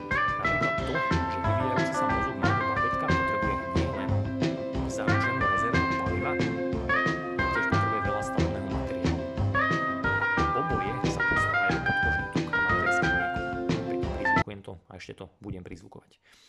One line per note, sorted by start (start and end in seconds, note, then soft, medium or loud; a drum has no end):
0.00 0.10 D4 medium
0.00 0.11 G4 medium
0.00 0.11 B4 medium
0.10 0.27 B1 medium
0.10 0.27 G3 medium
0.10 0.28 D4 medium
0.10 0.28 G4 medium
0.10 0.25 B4 medium
0.10 0.43 D5 loud
0.10 kick loud
0.10 closed hi-hat medium
0.26 0.43 F1 medium
0.26 0.42 D4 soft
0.26 0.44 G4 medium
0.26 0.44 B4 medium
0.26 kick medium
0.26 closed hi-hat medium
0.43 0.60 B1 medium
0.43 0.60 G3 medium
0.43 0.60 D4 medium
0.43 0.61 G4 medium
0.43 0.59 B4 medium
0.43 0.61 E5 loud
0.43 snare medium
0.60 0.78 D4 soft
0.60 0.78 G4 soft
0.60 0.77 B4 medium
0.60 0.78 E5 loud
0.60 muted upright bass stroke medium
0.60 snare medium
0.77 0.93 C2 medium
0.77 0.94 C3 medium
0.77 0.94 E3 medium
0.77 0.94 G3 medium
0.77 0.95 C4 medium
0.77 0.94 E4 medium
0.77 0.93 C5 loud
0.77 kick loud
0.77 crash loud
0.93 1.10 C4 soft
0.93 1.11 E4 medium
0.93 1.10 C5 medium
0.93 1.11 C5 medium
0.93 muted upright bass stroke medium
1.11 1.27 E2 medium
1.11 1.27 C3 medium
1.11 1.27 E3 medium
1.11 1.28 G3 medium
1.11 1.28 C4 medium
1.11 1.27 E4 medium
1.11 1.43 A4 medium
1.11 1.26 C5 medium
1.11 snare loud
1.11 open hi-hat soft
1.27 1.42 G3 soft
1.27 1.43 C4 soft
1.27 1.44 E4 medium
1.27 1.44 C5 medium
1.27 muted upright bass stroke medium
1.43 1.60 G2 loud
1.43 1.60 G3 medium
1.43 1.60 C4 medium
1.43 1.60 E4 medium
1.43 1.58 C5 medium
1.43 kick loud
1.43 open hi-hat soft
1.60 1.78 G3 soft
1.60 1.77 C4 soft
1.60 1.76 D4 medium
1.60 1.77 E4 medium
1.60 1.76 C5 soft
1.60 muted upright bass stroke medium
1.60 kick medium
1.76 1.93 A2 medium
1.76 1.93 C3 medium
1.76 1.94 E3 medium
1.76 1.94 G3 medium
1.76 1.94 C4 medium
1.76 1.93 E4 medium
1.76 1.94 E4 medium
1.76 1.93 C5 medium
1.76 snare loud
1.76 open hi-hat medium
1.93 2.09 A2 medium
1.93 2.09 C4 medium
1.93 2.10 D4 medium
1.93 2.10 E4 medium
1.93 2.10 C5 medium
1.97 2.09 G3 soft
2.09 2.26 C2 medium
2.09 2.26 C3 medium
2.09 2.26 E3 medium
2.09 2.26 G3 medium
2.09 2.26 C4 medium
2.09 2.27 E4 medium
2.09 2.26 G4 medium
2.09 2.25 C5 loud
2.09 kick loud
2.09 open hi-hat medium
2.26 2.42 G3 soft
2.26 2.42 C4 medium
2.26 2.43 E4 soft
2.26 2.43 C5 medium
2.26 muted upright bass stroke medium
2.42 2.58 G2 loud
2.42 2.59 C3 medium
2.42 2.59 E3 medium
2.42 2.60 G3 medium
2.42 2.60 C4 medium
2.42 2.59 E4 medium
2.42 2.59 G4 loud
2.42 2.57 C5 medium
2.42 snare loud
2.42 open hi-hat soft
2.59 2.74 G3 soft
2.59 2.75 C4 medium
2.59 2.76 E4 medium
2.59 2.76 C5 medium
2.59 muted upright bass stroke medium
2.76 2.92 E2 medium
2.76 2.92 G3 medium
2.76 2.93 C4 medium
2.76 2.92 E4 medium
2.76 2.90 C5 medium
2.76 3.08 D5 medium
2.76 kick loud
2.76 open hi-hat medium
2.92 3.07 A1 medium
2.92 3.08 G3 soft
2.92 3.09 C4 soft
2.92 3.09 E4 soft
2.92 3.09 C5 medium
2.92 kick medium
3.08 3.24 E2 medium
3.08 3.25 C3 medium
3.08 3.25 E3 medium
3.08 3.26 G3 medium
3.08 3.26 C4 medium
3.08 3.25 E4 medium
3.08 4.05 C5 loud
3.08 3.24 C5 medium
3.08 snare loud
3.08 open hi-hat medium
3.25 3.42 G3 medium
3.25 3.42 C4 soft
3.25 3.42 E4 medium
3.25 3.42 C5 medium
3.25 muted upright bass stroke medium
3.42 3.57 C2 loud
3.42 3.58 C3 medium
3.42 3.59 E3 medium
3.42 3.59 G3 medium
3.42 3.59 C4 medium
3.42 3.58 E4 medium
3.42 3.57 C5 medium
3.42 kick loud
3.42 open hi-hat medium
3.58 3.74 G3 medium
3.58 3.75 C4 soft
3.58 3.75 E4 medium
3.58 3.75 C5 medium
3.58 muted upright bass stroke medium
3.74 3.90 E2 medium
3.74 3.91 C3 medium
3.74 3.92 E3 medium
3.74 3.92 G3 medium
3.74 3.92 C4 medium
3.74 3.92 E4 medium
3.74 3.91 C5 medium
3.74 snare loud
3.74 open hi-hat medium
3.92 4.07 G3 medium
3.92 4.08 C4 medium
3.92 4.09 E4 medium
3.92 4.08 C5 medium
3.92 muted upright bass stroke medium
4.08 4.24 G2 medium
4.08 4.24 G3 medium
4.08 4.25 C4 medium
4.08 4.24 E4 medium
4.08 4.23 C5 medium
4.08 kick loud
4.08 open hi-hat soft
4.24 4.40 G3 medium
4.24 4.40 C4 medium
4.24 4.41 E4 medium
4.24 4.41 C5 medium
4.24 muted upright bass stroke medium
4.24 kick medium
4.40 4.57 A2 medium
4.40 4.57 C3 loud
4.40 4.57 E3 loud
4.40 4.58 G3 medium
4.40 4.58 C4 loud
4.40 4.57 E4 loud
4.40 4.56 C5 medium
4.40 snare loud
4.40 open hi-hat soft
4.57 4.74 A2 medium
4.57 4.73 G3 medium
4.57 4.73 C4 medium
4.57 4.73 E4 medium
4.57 4.74 C5 medium
4.73 4.90 C2 medium
4.73 4.90 C3 medium
4.73 4.90 E3 medium
4.73 4.91 G3 medium
4.73 4.91 C4 loud
4.73 4.91 E4 loud
4.73 4.89 C5 loud
4.73 kick loud
4.73 open hi-hat medium
4.90 5.07 G3 soft
4.90 5.07 C4 medium
4.90 5.08 E4 medium
4.90 5.07 C5 medium
4.90 muted upright bass stroke medium
5.07 5.23 G2 medium
5.07 5.24 C3 medium
5.07 5.24 E3 medium
5.07 5.24 G3 medium
5.07 5.24 C4 medium
5.07 5.23 E4 medium
5.07 5.23 G4 medium
5.07 5.22 C5 medium
5.07 snare loud
5.07 open hi-hat soft
5.23 5.39 G3 medium
5.23 5.40 C4 medium
5.23 5.40 E4 medium
5.23 5.40 C5 medium
5.23 muted upright bass stroke medium
5.40 5.56 E2 medium
5.40 5.57 G3 medium
5.40 5.56 C4 medium
5.40 5.55 E4 medium
5.40 5.54 C5 medium
5.40 5.73 D5 medium
5.40 kick loud
5.40 open hi-hat soft
5.55 5.73 A1 medium
5.55 5.72 G3 medium
5.55 5.73 C4 soft
5.55 5.73 E4 medium
5.55 5.72 C5 medium
5.55 kick medium
5.73 5.89 E2 loud
5.73 5.89 C3 medium
5.73 5.90 E3 medium
5.73 5.90 G3 medium
5.73 5.90 C4 medium
5.73 5.88 E4 medium
5.73 6.70 C5 loud
5.73 5.88 C5 medium
5.73 snare loud
5.73 open hi-hat medium
5.89 6.06 G3 soft
5.89 6.06 C4 medium
5.89 6.06 E4 medium
5.89 6.06 C5 medium
5.89 muted upright bass stroke medium
5.89 snare medium
6.06 6.22 F1 loud
6.06 6.23 F3 medium
6.06 6.23 A3 medium
6.06 6.23 C4 medium
6.06 6.23 F4 medium
6.06 6.21 C5 medium
6.06 kick loud
6.06 open hi-hat medium
6.22 6.39 C4 soft
6.22 6.39 F4 medium
6.22 6.39 C5 medium
6.22 muted upright bass stroke medium
6.39 6.55 A1 medium
6.39 6.56 F3 medium
6.39 6.56 A3 medium
6.39 6.56 C4 medium
6.39 6.55 F4 medium
6.39 6.53 C5 loud
6.39 snare loud
6.39 open hi-hat medium
6.54 6.72 C4 medium
6.54 6.72 F4 medium
6.54 6.72 C5 medium
6.54 muted upright bass stroke medium
6.72 6.88 C2 medium
6.72 6.89 A3 medium
6.72 6.89 C4 medium
6.72 6.89 F4 medium
6.72 6.87 C5 medium
6.72 kick loud
6.72 open hi-hat soft
6.89 7.05 C4 soft
6.89 7.05 F4 soft
6.89 7.05 C5 medium
6.89 7.37 D#5 loud
6.89 muted upright bass stroke medium
6.89 kick medium
7.04 7.22 D2 medium
7.04 7.21 F3 medium
7.04 7.22 A3 medium
7.04 7.22 C4 medium
7.04 7.22 F4 medium
7.04 7.20 C5 medium
7.04 snare loud
7.04 open hi-hat medium
7.21 7.38 D2 medium
7.21 7.39 C4 medium
7.21 7.39 F4 medium
7.21 7.38 C5 medium
7.38 7.54 C2 medium
7.38 7.55 C3 medium
7.38 7.55 E3 medium
7.38 7.55 G3 medium
7.38 7.55 C4 medium
7.38 7.54 E4 medium
7.38 7.55 C5 loud
7.38 7.53 C5 medium
7.38 kick loud
7.38 open hi-hat medium
7.54 7.71 G3 soft
7.54 7.72 C4 soft
7.54 7.72 E4 medium
7.54 7.71 A#4 medium
7.54 7.71 C5 medium
7.54 muted upright bass stroke medium
7.71 7.87 G2 medium
7.71 7.88 C3 medium
7.71 7.88 E3 medium
7.71 7.89 G3 medium
7.71 7.89 C4 medium
7.71 7.87 E4 medium
7.71 8.36 G4 medium
7.71 7.86 C5 medium
7.71 snare loud
7.71 open hi-hat soft
7.87 8.02 G3 soft
7.87 8.03 C4 medium
7.87 8.04 E4 medium
7.87 8.04 C5 medium
7.87 muted upright bass stroke medium
8.04 8.20 E2 medium
8.04 8.21 G3 medium
8.04 8.21 C4 medium
8.04 8.20 E4 medium
8.04 8.19 C5 medium
8.04 kick loud
8.04 open hi-hat soft
8.20 8.37 A1 medium
8.20 8.36 G3 medium
8.20 8.37 C4 medium
8.20 8.37 E4 medium
8.20 8.37 C5 medium
8.20 kick medium
8.37 8.54 E2 loud
8.37 8.54 C3 medium
8.37 8.54 E3 medium
8.37 8.54 G3 loud
8.37 8.55 C4 medium
8.37 8.53 E4 loud
8.37 8.53 C5 loud
8.37 snare loud
8.37 open hi-hat medium
8.54 8.69 G3 medium
8.54 8.70 C4 medium
8.54 8.70 E4 medium
8.54 8.70 C5 medium
8.54 muted upright bass stroke medium
8.70 8.87 C2 loud
8.70 8.87 C3 medium
8.70 8.87 E3 loud
8.70 8.87 G3 medium
8.70 8.87 C4 loud
8.70 8.86 E4 loud
8.70 8.85 C5 loud
8.70 kick loud
8.70 open hi-hat soft
8.87 9.02 G3 medium
8.87 9.02 C4 medium
8.87 9.03 E4 medium
8.87 9.03 C5 medium
8.87 muted upright bass stroke medium
9.02 9.20 E2 loud
9.02 9.20 C3 medium
9.02 9.20 E3 medium
9.02 9.20 G3 medium
9.02 9.19 C4 medium
9.02 9.18 E4 medium
9.02 9.17 C5 medium
9.02 snare loud
9.02 open hi-hat medium
9.18 9.34 G3 medium
9.18 9.36 C4 medium
9.18 9.36 E4 medium
9.18 9.36 C5 medium
9.18 muted upright bass stroke medium
9.36 9.53 G2 medium
9.36 9.53 G3 medium
9.36 9.54 C4 medium
9.36 9.52 E4 medium
9.36 9.51 C5 medium
9.36 kick loud
9.36 open hi-hat medium
9.52 9.70 G3 soft
9.52 9.69 C4 medium
9.52 9.70 E4 medium
9.52 9.70 C5 medium
9.52 10.03 D#5 loud
9.52 muted upright bass stroke medium
9.52 kick medium
9.69 9.86 A2 loud
9.69 9.87 C3 medium
9.69 9.87 E3 medium
9.69 9.87 G3 medium
9.69 9.87 C4 medium
9.69 9.86 E4 medium
9.69 9.85 C5 medium
9.69 snare loud
9.69 open hi-hat medium
9.87 10.03 F#1 medium
9.87 10.02 G3 medium
9.87 10.03 C4 medium
9.87 10.04 E4 medium
9.87 10.04 C5 medium
10.03 10.19 G1 medium
10.03 10.20 G3 medium
10.03 10.20 D4 medium
10.03 10.20 G4 medium
10.03 10.20 A#4 loud
10.03 10.18 B4 medium
10.03 kick loud
10.03 open hi-hat medium
10.19 10.36 D4 soft
10.19 10.37 G4 medium
10.19 10.37 A#4 medium
10.19 10.37 B4 medium
10.19 muted upright bass stroke medium
10.37 10.53 D2 medium
10.37 10.53 G3 medium
10.37 10.54 D4 medium
10.37 11.02 G4 loud
10.37 10.54 G4 medium
10.37 10.52 B4 medium
10.37 snare loud
10.37 open hi-hat soft
10.53 10.71 G4 medium
10.53 10.70 B4 medium
10.53 muted upright bass stroke medium
10.70 10.86 B1 medium
10.70 10.87 G3 medium
10.70 10.87 D4 medium
10.70 10.86 G4 medium
10.70 10.84 B4 medium
10.70 kick loud
10.70 open hi-hat soft
10.86 11.02 F1 medium
10.86 11.03 D4 medium
10.86 11.04 G4 medium
10.86 11.03 B4 medium
10.86 kick medium
11.03 11.18 B1 loud
11.03 11.20 G3 medium
11.03 11.20 D4 medium
11.03 11.19 G4 loud
11.03 11.18 B4 loud
11.03 snare loud
11.03 open hi-hat medium
11.19 11.35 D4 soft
11.19 11.36 G4 soft
11.19 11.36 A#4 loud
11.19 11.36 B4 medium
11.19 muted upright bass stroke medium
11.35 11.52 G1 loud
11.35 11.53 G3 medium
11.35 11.53 D4 medium
11.35 11.52 G4 medium
11.35 11.51 B4 medium
11.35 11.53 D#5 loud
11.35 kick loud
11.35 open hi-hat medium
11.52 11.68 D4 soft
11.52 11.69 G4 soft
11.52 11.69 B4 soft
11.52 11.69 F5 medium
11.52 muted upright bass stroke medium
11.68 11.85 B1 medium
11.68 11.86 G3 medium
11.68 11.86 D4 medium
11.68 11.86 G4 medium
11.68 11.85 B4 medium
11.68 11.85 G5 medium
11.68 snare loud
11.68 open hi-hat soft
11.86 12.02 D4 soft
11.86 12.02 G4 soft
11.86 12.03 B4 medium
11.86 12.18 G5 loud
11.86 muted upright bass stroke medium
12.02 12.19 D2 loud
12.02 12.19 G3 medium
12.02 12.20 D4 medium
12.02 12.18 G4 medium
12.02 12.17 B4 medium
12.02 kick loud
12.02 open hi-hat medium
12.18 12.34 D4 soft
12.18 12.35 G4 medium
12.18 12.35 B4 medium
12.18 muted upright bass stroke medium
12.18 kick medium
12.35 12.52 F2 medium
12.35 12.52 G3 medium
12.35 12.52 D4 medium
12.35 12.52 G4 medium
12.35 12.50 B4 loud
12.35 snare loud
12.35 open hi-hat medium
12.52 12.69 E2 medium
12.52 12.69 D4 medium
12.52 12.69 G4 medium
12.52 12.69 A#4 loud
12.52 12.69 B4 medium
12.68 12.85 F1 loud
12.68 12.85 F3 medium
12.68 12.86 A3 medium
12.68 12.86 C4 medium
12.68 12.85 F4 medium
12.68 12.83 C5 loud
12.68 12.86 D#5 medium
12.68 kick loud
12.68 open hi-hat medium
12.84 13.02 C4 soft
12.84 13.03 F4 soft
12.84 13.02 C5 medium
12.84 13.02 F5 medium
12.84 muted upright bass stroke medium
13.02 13.19 C2 medium
13.02 13.19 F3 medium
13.02 13.19 A3 medium
13.02 13.20 C4 medium
13.02 13.19 F4 medium
13.02 13.20 G5 loud
13.02 snare loud
13.02 open hi-hat soft
13.19 13.36 C4 medium
13.19 13.36 F4 medium
13.19 13.36 C5 medium
13.19 13.52 F5 loud
13.19 muted upright bass stroke medium
13.36 13.52 A1 medium
13.36 13.53 A3 medium
13.36 13.53 C4 medium
13.36 13.52 F4 medium
13.36 13.51 C5 medium
13.36 kick loud
13.36 open hi-hat medium
13.52 13.68 D2 loud
13.52 13.68 C4 soft
13.52 13.69 F4 medium
13.52 13.69 C5 medium
13.52 kick medium
13.69 13.85 A1 medium
13.69 13.86 F3 medium
13.69 13.86 A3 loud
13.69 13.86 C4 medium
13.69 13.86 F4 medium
13.69 13.84 C5 loud
13.69 snare loud
13.69 open hi-hat medium
13.86 14.03 C4 medium
13.86 14.03 F4 medium
13.86 14.02 C5 medium
13.86 muted upright bass stroke medium
14.02 14.19 C2 loud
14.02 14.19 C3 medium
14.02 14.19 E3 medium
14.02 14.20 G3 medium
14.02 14.20 C4 loud
14.02 14.20 E4 medium
14.02 14.18 C5 loud
14.02 kick loud
14.02 open hi-hat medium
14.19 14.35 G3 soft
14.19 14.35 C4 soft
14.19 14.36 E4 medium
14.19 14.36 C5 medium
14.19 muted upright bass stroke medium
14.25 14.36 A5 loud
14.35 14.42 G2 medium
14.35 14.42 C3 medium
14.35 14.42 E3 medium
14.35 14.42 G3 medium
14.35 14.42 C4 medium
14.35 14.42 E4 medium
14.35 14.42 C5 medium
14.35 14.42 E5 loud
14.35 snare loud
14.35 open hi-hat medium